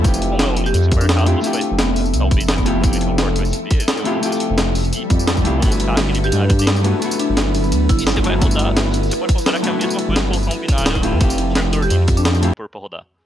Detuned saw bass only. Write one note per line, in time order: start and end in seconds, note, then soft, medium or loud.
0.05 0.73 F1 loud
0.74 1.34 F2 medium
1.71 2.15 F1 medium
2.14 2.30 C2 medium
2.31 3.09 F1 medium
3.11 3.52 F1 medium
4.50 4.92 F1 medium
5.10 5.47 F2 loud
5.45 5.61 C2 medium
5.63 6.31 G1 loud
6.33 6.93 G2 medium
7.29 7.73 G1 medium
7.72 7.88 D2 loud
7.89 8.67 G1 loud
8.68 9.10 G1 medium
10.08 10.50 G1 medium
10.78 11.14 D1 loud
11.13 11.20 F2 medium
11.21 11.89 F1 loud
11.91 12.51 F2 medium